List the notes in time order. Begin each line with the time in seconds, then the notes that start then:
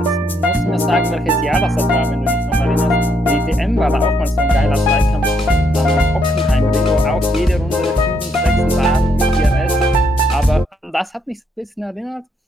Already playing: F2 D4 F4 A#4
0.04 D5, shaker
0.29 shaker
0.42 F5, shaker
0.54 A#1, shaker
0.66 D#4 G4 A#4
0.78 D#4 G4 A#4, shaker
0.91 D#4 G4 A#4 F5
1.05 shaker
1.28 D#4 G4 A#4 A5, shaker
1.42 shaker
1.53 A#1 G5, shaker
1.78 D#4 G4 A#4, shaker
1.89 D#4 G4 A#4 F5, shaker
2.04 shaker
2.27 F5, shaker
2.40 shaker
2.52 A#1 G5, shaker
2.65 D#4 G4 A#4
2.77 D#4 G4 A#4, shaker
2.90 D#4 G4 A#4 F5
3.02 shaker
3.26 D#4 G4 A#4 F5, shaker
3.40 shaker
3.52 A#1, shaker
3.76 D#4 G4 A#4
3.88 D#4 G4 A#4, shaker
4.01 D#5, shaker
4.26 shaker
4.38 F5, shaker
4.49 G#1 F5, kick, closed hi-hat, shaker
4.62 D#4 G#4 C5
4.75 D#4 G#4 C5, closed hi-hat, shaker
4.86 D#4 G#4 C5 G#5, cross-stick, closed hi-hat
5.00 kick, closed hi-hat, shaker
5.23 D#4 G#4 C5 G5, closed hi-hat, shaker
5.37 cross-stick, closed hi-hat, shaker
5.48 D#2 F5, kick, closed hi-hat, shaker
5.74 D#4 G#4 C5, closed hi-hat, shaker
5.85 D#4 G#4 C5 F5, cross-stick, closed hi-hat, shaker
5.97 F5, kick, closed hi-hat, shaker
6.22 D#5, closed hi-hat, shaker
6.30 D#5
6.37 D#5, cross-stick, closed hi-hat, shaker
6.45 G#1 D#5, kick, closed hi-hat
6.49 D#5, shaker
6.61 D#4 G#4 C5 D#5
6.67 D#5
6.73 D#4 G#4 C5 D#5, closed hi-hat, shaker
6.82 D#4 D#5, cross-stick, closed hi-hat
6.87 G#4 C5 D#5
6.98 D#5, kick, closed hi-hat, shaker
7.05 D#5
7.22 D#4 G#4 C5, closed hi-hat, shaker
7.35 cross-stick, closed hi-hat, shaker
7.47 D#2, kick, closed hi-hat, shaker
7.70 D#4 G#4 C5, closed hi-hat, shaker
7.83 D#4 G#4 C5, cross-stick, closed hi-hat, shaker
7.96 D#5, kick, closed hi-hat, shaker
8.21 closed hi-hat, shaker
8.34 F5, cross-stick, closed hi-hat, shaker
8.45 F1 F5, kick, closed hi-hat, shaker
8.57 F4 A4 C5
8.69 F4 A4 C5, closed hi-hat, shaker
8.81 F4 A4 C5 A5, cross-stick, closed hi-hat
8.95 kick, closed hi-hat, shaker
9.19 F4 A4 C5 G5, closed hi-hat, shaker
9.29 G5, shaker
9.33 G5, cross-stick, closed hi-hat
9.43 C2 G5, kick, closed hi-hat, shaker
9.51 G5
9.60 G5
9.66 F4 A4 C5 G5, closed hi-hat, shaker
9.73 G5
9.80 F4 A4 C5 G5, cross-stick, closed hi-hat, shaker
9.93 A5, kick, closed hi-hat, shaker
10.18 A5, closed hi-hat, shaker
10.30 cross-stick, closed hi-hat, shaker
10.42 F1, kick, closed hi-hat, shaker
10.55 F4 A4 C5